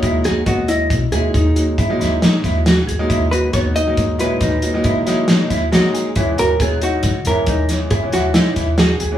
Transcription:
<<
  \new Staff \with { instrumentName = "Hollow-body jazz guitar" } { \time 7/4 \key fes \lydian \tempo 4 = 137 r8 gis'8 fis'8 e'4 gis'2 r2 r8 | r8 b'8 des''8 dis''4 b'2 r2 r8 | r8 bes'8 aes'8 ges'4 bes'4 r8 aes'8 ges'8 fes'4 aes'4 | }
  \new Staff \with { instrumentName = "Clean electric guitar" } { \time 7/4 \key fes \lydian e'8 fis'8 b8 dis''4 e'8 dis'4 e'8 e'8 dis'8 e'8 fis'8 gis'8 | e'8 fis'8 b8 dis'4 e'8 dis'4 e'8 e'8 dis'8 e'8 fis'8 gis'8 | fes'8 ges'8 ces'8 ees'4 fes'8 ees'4 fes'8 fes'8 ees'8 fes'8 ges'8 aes'8 | }
  \new Staff \with { instrumentName = "Grand piano" } { \time 7/4 \key fes \lydian <fis gis ais dis'>8. r16 <fis gis ais dis''>4~ <fis gis ais dis''>16 r16 <fis gis ais dis'>8. r16 <fis gis ais dis'>8 r16 <fis gis ais dis'>4.~ <fis gis ais dis'>16 r8. <fis gis ais dis'>16~ | <fis gis ais dis'>16 r16 <fis gis ais dis'>8 <fis gis ais dis'>8 r16 <fis gis ais dis'>8 r16 <ais, fis gis dis'>8. r16 <fis gis ais dis'>16 <fis gis ais dis'>8 r16 <fis gis ais dis'>4~ <fis gis ais dis'>16 r16 <fis gis ais dis'>8. r16 | <fes aes ces' des'>8. r16 <aes ces' des' fes'>4~ <aes ces' des' fes'>16 r16 <fes aes ces' des'>8. r16 <fes aes ces' des'>8 r16 <fes aes ces' des'>4.~ <fes aes ces' des'>16 r8. <fes aes ces' des'>16 | }
  \new Staff \with { instrumentName = "Upright bass" } { \clef bass \time 7/4 \key fes \lydian dis,8 dis,8 dis,4 b,,16 r16 dis,8 dis,4 dis8 dis,8 r8 dis,4 dis,8 | dis,4 dis,4 dis,4 dis,4 dis4. dis,8 r4 | ees,8 ees,8 ees,4 des,16 r16 fes,8 ees,4 ees8 ees,8 r8 ees,4 ees,8 | }
  \new DrumStaff \with { instrumentName = "Drums" } \drummode { \time 7/4 <hh bd>8 <hh sn>8 <hh bd>8 hh8 <hh bd>8 hh8 <hh bd>8 hh8 <hh bd>8 <hh sn>8 <hh sn>8 <hh bd sn>8 <hh sn>8 hh8 | <hh bd>8 hh8 <hh bd sn>8 hh8 <hh bd>8 hh8 <hh bd sn>8 hh8 <hh bd>8 <hh sn>8 <hh sn>8 <hh bd sn>8 <hh sn>8 hh8 | <hh bd>8 hh8 <hh bd>8 hh8 <hh bd sn>8 hh8 <hh bd>8 <hh sn>8 <hh bd>8 <hh sn>8 <hh sn>8 <hh bd sn>8 <hh sn>8 hh8 | }
>>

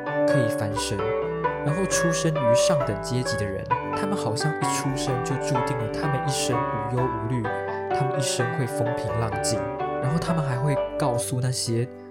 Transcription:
<<
  \new Staff \with { instrumentName = "Lute" } { \time 4/4 \key g \lydian \tempo 4 = 64 d''16 cis''8 b'16 a'8 b'8 cis''8 d''8 e''8 cis''8 | b'16 a'8 g'16 fis'8 g'8 a'8 g'8 fis'8 e'8 | g'8 fis'8 g'8 a'8 g'8 fis'8 e'8 d'8 | }
  \new Staff \with { instrumentName = "Lute" } { \clef bass \time 4/4 \key g \lydian d4 fis16 e16 d16 fis16 e8 g16 fis16 e4 | d4 cis16 d16 e16 d16 cis16 d16 e16 d16 cis8 b,8 | b16 a16 g16 fis16 e16 d16 fis16 e16 d16 cis16 d16 e16 fis16 g16 a16 b16 | }
>>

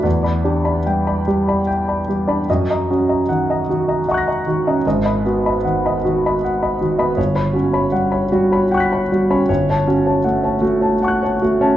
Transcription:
<<
  \new Staff \with { instrumentName = "Grand piano" } { \time 3/4 \key fis \phrygian \tempo 4 = 77 << { r2. | r2 <dis'' cis''' fis''' ais'''>4 | r2. | r2 <g'' cis''' fis''' b'''>4 |
r2 <a'' cis''' fis'''>4 | } \\ { d''16 <d'' b''>16 g'16 <d'' b''>16 g''16 <d'' b''>16 g'16 <d'' b''>16 g''16 <d'' b''>16 g'16 <d'' b''>16 | dis''16 <dis'' ais''>16 fis'16 <dis'' ais''>16 fis''16 <dis'' ais''>16 fis'16 <dis'' ais''>16 fis''16 <dis'' ais''>16 fis'16 <dis'' ais''>16 | dis''16 <dis'' b''>16 fis'16 <dis'' b''>16 fis''16 <dis'' b''>16 fis'16 <dis'' b''>16 fis''16 <dis'' b''>16 fis'16 <dis'' b''>16 | cis''16 <cis'' b''>16 fis'16 <cis'' b''>16 fis''16 <cis'' b''>16 fis'16 <cis'' b''>16 fis''16 <cis'' b''>16 fis'16 <cis'' b''>16 |
cis''16 <cis'' a''>16 fis'16 <cis'' a''>16 fis''16 <cis'' a''>16 fis'16 <cis'' a''>16 fis''16 <cis'' a''>16 fis'16 <cis'' a''>16 | } >> }
  \new Staff \with { instrumentName = "Grand piano" } { \clef bass \time 3/4 \key fis \phrygian e,8 d'8 g8 g8 r8 g16 d'16 | fis,8 cis'8 dis8 dis8 r8 dis16 cis'16 | gis,,8 b8 dis8 dis8 r8 dis16 b16 | g,,8 cis'8 g8 g8 r8 g16 cis'16 |
g,,8 cis'8 a8 a8 r8 a16 cis'16 | }
>>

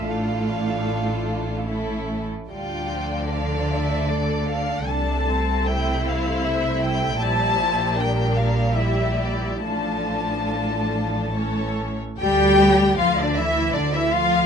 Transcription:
<<
  \new Staff \with { instrumentName = "Violin section" } { \time 3/4 \key d \minor \tempo 4 = 75 f''2 r4 | g''4 f''8 e''8 d''8 f''8 | a''4 g''8 f''8 e''8 g''8 | a''4 g''8 f''8 e''8 d''8 |
a''2~ a''8 r8 | g''4 f''16 d''16 e''8 d''16 e''16 f''8 | }
  \new Staff \with { instrumentName = "Violin section" } { \time 3/4 \key d \minor << { a'2 a'8. r16 | d''2. | a'4 c''2 | c''4 bes'4 g'4 |
a'2 cis''8. r16 | g''4 f''16 d''16 e''8 d''16 e''16 f''8 | } \\ { f'2 e'8. r16 | f'4 a'2~ | a'4 e'2 | g'4 bes'2 |
f'2 a'8. r16 | r2. | } >> }
  \new Staff \with { instrumentName = "Viola section" } { \time 3/4 \key d \minor << { d'2 cis'8. r16 | d'2. | d'8 c'8 e'2 | e'4 d'4 e'4 |
d'2 cis'8. r16 | g'4 f'16 d'16 e'8 d'16 e'16 f'8 | } \\ { a2 a8. r16 | g8 f8 f4 a4 | a2. | g8 f8 g2 |
f2 e8. r16 | r2. | } >> }
  \new Staff \with { instrumentName = "Cello section" } { \clef bass \time 3/4 \key d \minor a,2~ a,8. r16 | d2. | c2. | bes,2. |
a,2~ a,8. r16 | g4 f16 d16 e8 d16 e16 f8 | }
  \new Staff \with { instrumentName = "Double bass section" } { \clef bass \time 3/4 \key d \minor a,,2~ a,,8. r16 | d,2. | c,2. | bes,,2. |
a,,2~ a,,8. r16 | d,4 d,4 d,4 | }
>>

